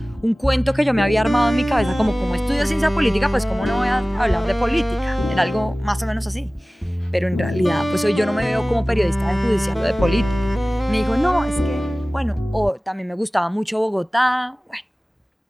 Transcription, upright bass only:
0, 0, Header, 1, 3, 480
1, 0, Start_track
1, 0, Tempo, 794702
1, 262, Time_signature, 4, 2, 24, 8
1, 7665, End_track
2, 0, Start_track
2, 0, Title_t, "Upright bass"
2, 0, Program_c, 0, 32
2, 0, Note_on_c, 0, 34, 74
2, 85, Note_off_c, 0, 34, 0
2, 261, Note_on_c, 0, 36, 62
2, 1038, Note_off_c, 0, 36, 0
2, 1065, Note_on_c, 0, 35, 51
2, 1210, Note_off_c, 0, 35, 0
2, 1223, Note_on_c, 0, 31, 69
2, 2158, Note_off_c, 0, 31, 0
2, 2179, Note_on_c, 0, 31, 64
2, 3118, Note_off_c, 0, 31, 0
2, 3130, Note_on_c, 0, 36, 67
2, 3925, Note_off_c, 0, 36, 0
2, 4115, Note_on_c, 0, 41, 60
2, 5052, Note_off_c, 0, 41, 0
2, 5069, Note_on_c, 0, 36, 67
2, 6009, Note_off_c, 0, 36, 0
2, 6031, Note_on_c, 0, 33, 63
2, 6964, Note_off_c, 0, 33, 0
2, 6988, Note_on_c, 0, 38, 67
2, 7442, Note_off_c, 0, 38, 0
2, 7468, Note_on_c, 0, 32, 60
2, 7665, Note_off_c, 0, 32, 0
2, 7665, End_track
3, 0, Start_track
3, 0, Title_t, "Muted upright bass strokes"
3, 102, Note_on_c, 9, 29, 29
3, 162, Note_off_c, 9, 29, 0
3, 3954, Note_on_c, 9, 29, 28
3, 4015, Note_off_c, 9, 29, 0
3, 7665, End_track
0, 0, End_of_file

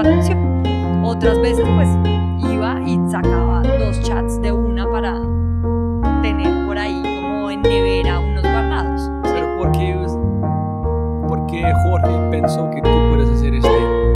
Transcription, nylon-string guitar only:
0, 0, Header, 1, 2, 480
1, 0, Start_track
1, 0, Tempo, 800000
1, 19, Time_signature, 4, 2, 24, 8
1, 8490, End_track
2, 0, Start_track
2, 0, Title_t, "Nylon-string guitar"
2, 0, Program_c, 0, 24
2, 24, Note_on_c, 0, 65, 74
2, 385, Note_off_c, 0, 65, 0
2, 388, Note_on_c, 0, 68, 77
2, 744, Note_off_c, 0, 68, 0
2, 747, Note_on_c, 0, 70, 88
2, 936, Note_off_c, 0, 70, 0
2, 943, Note_on_c, 0, 70, 66
2, 982, Note_off_c, 0, 70, 0
2, 990, Note_on_c, 0, 68, 73
2, 1208, Note_off_c, 0, 68, 0
2, 1228, Note_on_c, 0, 68, 69
2, 1292, Note_off_c, 0, 68, 0
2, 1469, Note_on_c, 0, 65, 64
2, 1936, Note_off_c, 0, 65, 0
2, 1944, Note_on_c, 0, 65, 74
2, 2008, Note_off_c, 0, 65, 0
2, 2184, Note_on_c, 0, 61, 75
2, 2877, Note_off_c, 0, 61, 0
2, 3628, Note_on_c, 0, 63, 72
2, 3867, Note_on_c, 0, 65, 80
2, 3870, Note_off_c, 0, 63, 0
2, 4222, Note_off_c, 0, 65, 0
2, 4225, Note_on_c, 0, 68, 81
2, 4584, Note_off_c, 0, 68, 0
2, 4586, Note_on_c, 0, 70, 88
2, 4806, Note_off_c, 0, 70, 0
2, 4824, Note_on_c, 0, 68, 85
2, 5061, Note_off_c, 0, 68, 0
2, 5064, Note_on_c, 0, 67, 87
2, 5544, Note_off_c, 0, 67, 0
2, 5547, Note_on_c, 0, 65, 79
2, 7199, Note_off_c, 0, 65, 0
2, 7230, Note_on_c, 0, 65, 67
2, 7680, Note_off_c, 0, 65, 0
2, 7710, Note_on_c, 0, 68, 89
2, 8182, Note_off_c, 0, 68, 0
2, 8185, Note_on_c, 0, 70, 99
2, 8490, Note_off_c, 0, 70, 0
2, 8490, End_track
0, 0, End_of_file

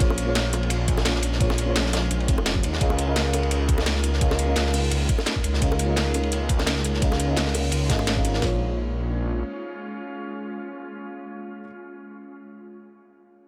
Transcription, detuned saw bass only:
0, 0, Header, 1, 2, 480
1, 0, Start_track
1, 0, Key_signature, -5, "minor"
1, 0, Tempo, 350877
1, 3, Time_signature, 4, 2, 24, 8
1, 18437, End_track
2, 0, Start_track
2, 0, Title_t, "Detuned saw bass"
2, 0, Program_c, 0, 39
2, 3, Note_on_c, 0, 34, 97
2, 2385, Note_off_c, 0, 34, 0
2, 2404, Note_on_c, 0, 34, 80
2, 2865, Note_off_c, 0, 34, 0
2, 2883, Note_on_c, 0, 34, 96
2, 3123, Note_on_c, 0, 29, 97
2, 3144, Note_off_c, 0, 34, 0
2, 3605, Note_on_c, 0, 39, 80
2, 3625, Note_off_c, 0, 29, 0
2, 3821, Note_off_c, 0, 39, 0
2, 3844, Note_on_c, 0, 37, 99
2, 6225, Note_off_c, 0, 37, 0
2, 6245, Note_on_c, 0, 37, 78
2, 6706, Note_off_c, 0, 37, 0
2, 6723, Note_on_c, 0, 37, 97
2, 6940, Note_off_c, 0, 37, 0
2, 7443, Note_on_c, 0, 37, 102
2, 7661, Note_off_c, 0, 37, 0
2, 7683, Note_on_c, 0, 37, 96
2, 10065, Note_off_c, 0, 37, 0
2, 10085, Note_on_c, 0, 37, 80
2, 10546, Note_off_c, 0, 37, 0
2, 10564, Note_on_c, 0, 37, 96
2, 10803, Note_on_c, 0, 32, 89
2, 10823, Note_off_c, 0, 37, 0
2, 11505, Note_off_c, 0, 32, 0
2, 11522, Note_on_c, 0, 34, 93
2, 12908, Note_off_c, 0, 34, 0
2, 18437, End_track
0, 0, End_of_file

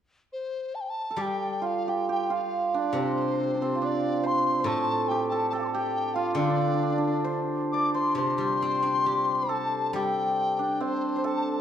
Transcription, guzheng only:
0, 0, Header, 1, 2, 480
1, 0, Start_track
1, 0, Tempo, 883652
1, 641, Time_signature, 2, 2, 24, 8
1, 1607, Tempo, 858369
1, 3527, Tempo, 892857
1, 5447, Tempo, 853485
1, 6372, End_track
2, 0, Start_track
2, 0, Title_t, "Guzheng"
2, 0, Program_c, 0, 107
2, 633, Note_on_c, 0, 55, 46
2, 1590, Note_on_c, 0, 48, 49
2, 2086, Note_off_c, 0, 55, 0
2, 2549, Note_on_c, 0, 45, 48
2, 2559, Note_off_c, 0, 48, 0
2, 3502, Note_on_c, 0, 50, 52
2, 3517, Note_off_c, 0, 45, 0
2, 4471, Note_on_c, 0, 48, 45
2, 4596, Note_on_c, 0, 55, 36
2, 4726, Note_on_c, 0, 60, 39
2, 4835, Note_on_c, 0, 62, 36
2, 4959, Note_off_c, 0, 50, 0
2, 4962, Note_on_c, 0, 67, 39
2, 5424, Note_off_c, 0, 55, 0
2, 5430, Note_on_c, 0, 55, 49
2, 5686, Note_off_c, 0, 60, 0
2, 5800, Note_off_c, 0, 62, 0
2, 5917, Note_off_c, 0, 48, 0
2, 5922, Note_off_c, 0, 67, 0
2, 6372, Note_off_c, 0, 55, 0
2, 6372, End_track
0, 0, End_of_file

